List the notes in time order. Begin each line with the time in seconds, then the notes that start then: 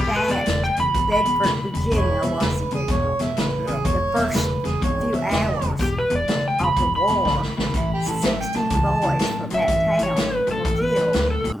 Already playing: E1 E2
0.00 B2 G4
0.16 B4
0.28 E1 E2 B2 D5, closed hi-hat
0.46 E1 E2 C#3, snare, closed hi-hat
0.64 G5
0.76 E1 E2 C#3 B5, closed hi-hat
0.94 G#1 E2 B2, kick, closed hi-hat
1.12 B5
1.25 G#1 E2 B2, closed hi-hat
1.43 E1 E2 C#3, snare, closed hi-hat
1.74 E1 E2 C#3, closed hi-hat
1.92 E1 E2 B2 C#5, kick, closed hi-hat
2.22 E1 E2 B2 E5, closed hi-hat
2.40 E1 E2 C#3 B4, snare, closed hi-hat
2.71 E1 E2 C#3 G#4, closed hi-hat
2.88 E1 E2 B2 C#5, kick, snare, closed hi-hat
3.19 E1 E2 B2 E5, snare, closed hi-hat
3.37 A1 E2 C#3 B4, snare, closed hi-hat
3.67 A1 E2 C#3 G#4, closed hi-hat
3.85 E1 E2 B2 C#5, kick, closed hi-hat
4.15 E1 E2 B2 E5, snare, closed hi-hat
4.33 E1 E2 C#3 B4, snare, closed hi-hat
4.64 E1 E2 C#3 G#4, snare, closed hi-hat
4.82 G#1 E2 B2 C#5, kick, closed hi-hat
5.13 G#1 E2 B2 E5, closed hi-hat
5.30 E1 E2 C#3 E5, snare, closed hi-hat
5.61 E1 E2 C#3, closed hi-hat
5.79 E1 E2 B2 G4, kick, closed hi-hat
5.98 B4
6.10 E1 E2 B2, closed hi-hat
6.15 D5
6.28 E1 E2 C#3, snare, closed hi-hat
6.48 G5
6.58 E1 E2 C#3, closed hi-hat
6.64 B5
6.77 E1 E2 B2, kick, closed hi-hat
6.96 B5
7.07 E1 E2 B2, snare, closed hi-hat
7.25 A1 E2 C#3, kick, snare
7.43 snare
7.57 A1 E2 C#3, snare
7.74 A1 A2 E3 E4, kick, closed hi-hat
7.93 G4
8.05 A1 A2 E3 A4, closed hi-hat
8.22 A1 A2 F#3 E5, snare, closed hi-hat
8.40 G5
8.53 A1 A2 F#3 A5, snare, closed hi-hat
8.70 C#2 A2 A5, kick, closed hi-hat
8.74 E3
9.01 C#2 A2 E3, closed hi-hat
9.19 A1 A2 F#3, snare, closed hi-hat
9.50 A1 A2 F#3, closed hi-hat
9.54 E5
9.68 A1 A2 E3, kick, closed hi-hat
9.98 A1 A2 E3, closed hi-hat
10.03 C#5
10.16 A1 A2 F#3, snare, closed hi-hat
10.35 B4
10.47 A1 A2 F#3, closed hi-hat
10.52 A4
10.65 A1 A2 E3, kick, closed hi-hat
10.83 B4
10.96 A1 A2 E3, snare, closed hi-hat
11.13 D2 A2 F#3, snare, closed hi-hat
11.31 A4
11.44 D2 A2 F#3, closed hi-hat